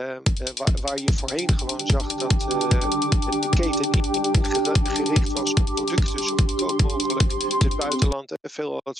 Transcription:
0.26 D4, kick, closed hi-hat
0.37 closed hi-hat
0.42 G5
0.47 closed hi-hat
0.57 closed hi-hat
0.67 G4, kick, closed hi-hat
0.77 closed hi-hat
0.88 closed hi-hat
0.98 closed hi-hat
1.08 kick, closed hi-hat
1.18 closed hi-hat
1.28 closed hi-hat
1.39 closed hi-hat
1.43 D6
1.49 kick, closed hi-hat
1.59 closed hi-hat
1.69 closed hi-hat
1.79 closed hi-hat
1.90 kick, closed hi-hat
2.00 closed hi-hat
2.10 closed hi-hat
2.20 closed hi-hat
2.30 kick, closed hi-hat
2.41 closed hi-hat
2.51 closed hi-hat
2.61 closed hi-hat
2.71 kick, closed hi-hat
2.81 closed hi-hat
2.92 closed hi-hat
3.02 closed hi-hat
3.12 kick, closed hi-hat
3.22 closed hi-hat
3.32 closed hi-hat
3.43 closed hi-hat
3.53 kick, closed hi-hat
3.63 closed hi-hat
3.73 closed hi-hat
3.84 closed hi-hat
3.94 kick, closed hi-hat
4.04 closed hi-hat
4.14 closed hi-hat
4.24 closed hi-hat
4.35 kick, closed hi-hat
4.45 closed hi-hat
4.55 closed hi-hat
4.65 closed hi-hat
4.73 C6, kick, closed hi-hat
4.86 closed hi-hat
4.96 closed hi-hat
5.06 closed hi-hat
5.16 kick, closed hi-hat
5.26 closed hi-hat
5.37 closed hi-hat
5.47 closed hi-hat
5.57 kick, closed hi-hat
5.67 closed hi-hat
5.77 closed hi-hat
5.88 closed hi-hat
5.98 kick, closed hi-hat
6.08 closed hi-hat
6.18 closed hi-hat
6.28 closed hi-hat
6.39 kick, closed hi-hat
6.49 closed hi-hat
6.59 closed hi-hat
6.69 closed hi-hat
6.79 C4, kick, closed hi-hat
6.90 closed hi-hat
7.00 closed hi-hat
7.10 closed hi-hat
7.17 F4, kick, closed hi-hat
7.30 closed hi-hat
7.41 closed hi-hat
7.51 F5, closed hi-hat
7.61 kick, closed hi-hat
7.71 closed hi-hat
7.81 closed hi-hat
7.92 closed hi-hat
8.02 kick, closed hi-hat

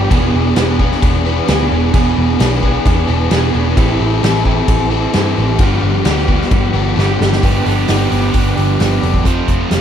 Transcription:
Already playing: F3 G3 B3 G4
0.10 E1 E2 B2 E3 B3 D4 G#4, kick, crash
0.33 E1 E3 B3 D4 G#4
0.56 E1 E3 B3 D4 G#4 B4, snare, crash
0.79 E3 B3 D4 G#4, kick
0.92 snare
1.01 E1 E3 B3 D4 G#4, kick, crash
1.25 E3 B3 D4 G#4 B4
1.47 D2 E2 B2 E3 B3 D4 G#4, snare, crash
1.70 E1 E3 B3 D4 G#4
1.93 E1 E2 B2 E3 B3 D4 G#4, kick, crash
2.16 E1 E3 B3 D4 G#4
2.38 B1 E3 B3 D4 G#4 B4, snare, crash
2.53 snare
2.61 E3 B3 D4 G#4, kick
2.67 E3
2.85 E2 E3 B3 D4 G#4, kick, crash
3.07 E1 E3 B3 D4 G#4 B4
3.30 E1 E2 B2 E3 B3 D4 G#4, snare, crash
3.54 E1 E3 B3 D4 G#4
3.76 A1 A2 E3 C4 E4 G4 A4, kick, crash
3.99 A1 C4 E4 A4
4.21 A1 E3 C4 E4 A4, snare, crash
4.36 snare
4.45 C4 E4 G4 A4, kick
4.67 A1 E3 C4 E4 A4, kick, crash
4.90 C4 E4 A4
5.13 G2 A2 E3 C4 E4 G4 A4, snare, crash
5.37 A1 C4 E4 G4 A4
5.58 G1 G2 D3 F3 G3 B3 F4 G4, kick, crash
5.81 G1 F3 G3 B3 G4
6.04 D2 F3 G3 B3 G4, snare, crash
6.18 snare
6.27 F3 G3 B3 F4 G4, kick
6.41 snare
6.50 G2 F3 G3 B3 G4, kick, crash
6.73 G1 F3 G3 B3 G4 A4
6.95 G1 G2 D3 F3 G3 B3 G4, snare
7.19 G1 F3 G3 B3 G4, snare
7.33 snare
7.41 G1 G2 D3 F3 G3 B3 D4 G4, kick, open hi-hat
7.64 G1 F3 B3 D4 G4 A4, open hi-hat
7.87 G1 F3 B3 D4 G4, snare, open hi-hat
8.10 G1 F3 B3 D4 G4, open hi-hat
8.32 G1 G2 D3 F3 B3 D4 G4, kick, open hi-hat
8.55 G1 F3 B3 D4 G4, open hi-hat
8.78 G1 F3 B3 D4 F4 G4, snare, open hi-hat
9.01 F1 F3 B3 D4 G4 A4, open hi-hat
9.14 kick
9.23 F1 F2 C3 F3 A3 C4 F4, kick, closed hi-hat
9.48 F1, kick, closed hi-hat
9.71 F1, snare, closed hi-hat

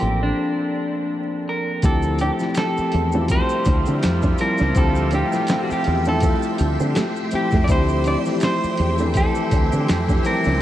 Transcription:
Already playing: D4 G4 A4
0.00 A1 F3 A#3 C4 D4 A4, cross-stick
0.23 D4
1.49 A#4
1.82 D2 F3 A3 C4 E4 G4 A4 E5 G5 C6, kick, closed hi-hat, maracas
2.03 maracas
2.19 D4 G4, closed hi-hat, maracas
2.39 F3 A3 C4 E4 G4, snare, maracas
2.54 finger snap, snare, closed hi-hat, maracas
2.58 C4 A4, finger snap
2.77 muted fretless electric bass stroke, maracas
2.92 E2, muted nylon-string guitar stroke, closed hi-hat
3.12 A3 C4 D4 E4 F4 F#4, maracas
3.22 G4
3.28 C3 G3 F4 C5, muted nylon-string guitar stroke, kick, closed hi-hat, maracas
3.49 maracas
3.65 D2 D4, kick, closed hi-hat, maracas
3.86 D3 C4, maracas
4.03 F2, finger snap, snare, closed hi-hat, maracas
4.22 D4, kick, maracas
4.38 F3 G3 C4 E4 A#4 A5, muted nylon-string guitar stroke, closed hi-hat, maracas
4.58 C#2 D4, snare, maracas
4.75 D2 F3 A3 C4 E4 G4 A4, kick, closed hi-hat, maracas
4.95 maracas
5.11 D4 G4, closed hi-hat, maracas
5.32 F3 A3 C4 E4 A4, snare, maracas
5.47 C4, finger snap, snare, closed hi-hat, maracas
5.50 finger snap
5.64 F#4
5.71 G4, muted fretless electric bass stroke, maracas
5.84 E2, muted nylon-string guitar stroke, closed hi-hat
6.05 A3 C4 D4 E4 F4 A4, maracas
6.20 C4, kick, closed hi-hat, maracas
6.42 maracas
6.58 D2, muted nylon-string guitar stroke, closed hi-hat, maracas
6.80 D3 C4, maracas
6.95 A3, finger snap, snare, closed hi-hat, maracas
7.16 maracas
7.31 F3 A3 C4 E4 G4, muted fretless electric bass stroke, muted nylon-string guitar stroke, closed hi-hat, maracas
7.35 G4
7.51 F2 A3, kick, snare, maracas
7.64 D5, closed hi-hat
7.68 D2 F3 A3 C4 E4 G4 C5, kick, maracas
7.89 maracas
8.04 D4 D5, closed hi-hat, maracas
8.25 E3 A3 C4 E4 A4, snare, maracas
8.32 F3
8.40 finger snap, snare, closed hi-hat, maracas
8.43 C4 C5, finger snap
8.64 muted fretless electric bass stroke, maracas
8.77 E2, muted nylon-string guitar stroke, closed hi-hat
8.98 E3 A3 C4 D4 E4 A4, maracas
9.05 E3
9.14 E3 C4 G4 A4, muted nylon-string guitar stroke, kick, closed hi-hat, maracas
9.35 maracas
9.51 D2 D4, kick, closed hi-hat, maracas
9.72 D3 C4, maracas
9.88 F2, finger snap, snare, closed hi-hat, maracas
10.08 D4, kick, maracas
10.24 F3 G3 C4 E4 A#4 A5, muted nylon-string guitar stroke, closed hi-hat, maracas
10.44 C#2 D4, snare, maracas

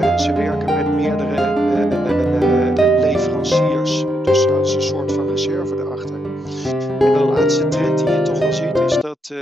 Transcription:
0.03 F2 G#4 F5
0.19 D4
0.36 G#3
0.52 D3
0.68 A#4 G5
0.86 D4
1.05 G#3
1.20 D3
1.38 G#4 F5
1.56 D4
1.75 G#3
1.91 D3 F4 D5
2.09 F2 D4 B4
2.26 D3
2.42 G3 B3 G4
2.60 D3
2.79 G4 D#5
2.98 B2
3.15 G3 F4 D5
3.34 D3
3.52 D#3 D#4 C5
3.70 D#3
3.89 G3
4.08 D#3
4.27 G2 G4 C5
4.48 D3
4.69 G3
4.89 D3
5.08 D4 B4
5.28 G3
5.47 D3
5.65 G3
6.05 D3
6.25 G3
6.45 D3
6.65 C3 C4 G4
6.90 G3
7.01 C4 G#4
7.13 D#3
7.37 G3 D4 A#4
7.61 D#3
7.72 D#4 C5
7.84 G3
8.07 G#3 F4 D5
8.31 D#3
8.42 G4 D#5
8.52 G3
8.75 C3 F4 C5
8.92 F4 D5
8.97 C4

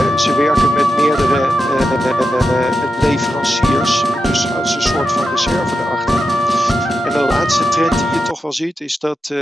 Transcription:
Already playing: A#2 D5
0.16 snare
0.26 snare
0.57 concert bass drum, snare
0.78 snare
0.88 snare
0.98 snare
1.15 F5, concert bass drum, snare
1.19 D5
1.28 snare
1.34 F5
1.39 D5
1.49 snare
1.59 C5, snare
1.68 D5
1.72 C5
1.80 A#4, concert bass drum, snare
2.00 snare
2.11 D5
2.21 C5, snare
2.32 C5 D5
2.41 A#4, concert bass drum, snare
2.62 snare
2.72 snare
2.92 snare
3.02 concert bass drum, snare
3.22 snare
3.43 snare
3.63 D5, concert bass drum, snare
3.73 snare
3.81 D5 F5, snare
3.94 snare
4.04 snare
4.14 G5 A#5
4.24 F5, concert bass drum, snare
4.45 snare
4.65 snare
4.86 D#5, concert bass drum, snare
4.96 D#5 F5
5.05 D5, snare
5.16 snare
5.23 C5 F5
5.35 D5
5.39 C5
5.47 A#4, concert bass drum, snare
5.67 snare
5.78 snare
6.08 D5, concert bass drum, snare
6.18 D#5 F5, snare
6.28 D5, snare
6.39 snare
6.49 snare
6.69 F5, concert bass drum, snare
6.85 F5 G5
6.90 snare
7.05 D#5
7.09 F5, snare
7.30 D#5, concert bass drum, snare
7.51 D5, snare
7.61 snare
7.88 F5, concert bass drum, snare
7.92 A#4
8.12 snare
8.23 snare

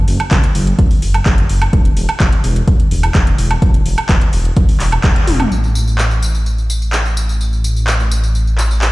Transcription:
0.08 F#1, open hi-hat
0.20 closed hi-hat, high woodblock
0.31 F#1, kick, clap, closed hi-hat
0.44 closed hi-hat
0.55 F#1, open hi-hat
0.67 closed hi-hat
0.79 F#1, kick, closed hi-hat
0.91 open hi-hat
1.02 F#1, open hi-hat
1.14 closed hi-hat, high woodblock
1.26 F#1, kick, clap, closed hi-hat
1.38 closed hi-hat
1.49 F#1, open hi-hat
1.62 closed hi-hat, high woodblock
1.73 E1, kick, closed hi-hat
1.85 closed hi-hat
1.97 E1, open hi-hat
2.09 closed hi-hat, high woodblock
2.20 E1, kick, clap, closed hi-hat
2.33 closed hi-hat
2.44 E1, open hi-hat
2.56 closed hi-hat
2.68 E1, kick, closed hi-hat
2.80 closed hi-hat
2.91 E1, open hi-hat
3.03 closed hi-hat, high woodblock
3.15 E1, kick, clap, closed hi-hat
3.27 closed hi-hat
3.38 E1, open hi-hat
3.51 closed hi-hat, high woodblock
3.62 E1, kick, closed hi-hat
3.74 closed hi-hat
3.86 E1, open hi-hat
3.98 closed hi-hat, high woodblock
4.09 E1, kick, clap, closed hi-hat
4.21 closed hi-hat
4.33 E1, open hi-hat
4.45 closed hi-hat
4.57 E1, kick, closed hi-hat
4.69 open hi-hat
4.80 E1, clap, open hi-hat
4.92 high woodblock
5.04 E1, kick, clap, closed hi-hat
5.16 closed hi-hat
5.27 E1, open hi-hat, high tom
5.40 closed hi-hat, mid tom, high woodblock
5.51 A1, tambourine
5.64 tambourine
5.75 tambourine
5.88 tambourine
5.98 clap, tambourine
6.11 tambourine
6.22 tambourine
6.35 tambourine
6.46 tambourine
6.58 tambourine
6.70 tambourine
6.82 tambourine
6.93 clap, tambourine
7.06 tambourine
7.17 tambourine
7.29 tambourine
7.41 tambourine
7.53 tambourine
7.64 tambourine
7.76 tambourine
7.87 clap, tambourine
8.00 tambourine
8.11 tambourine
8.24 tambourine
8.35 tambourine
8.47 tambourine
8.58 clap, tambourine
8.71 tambourine
8.82 clap, tambourine

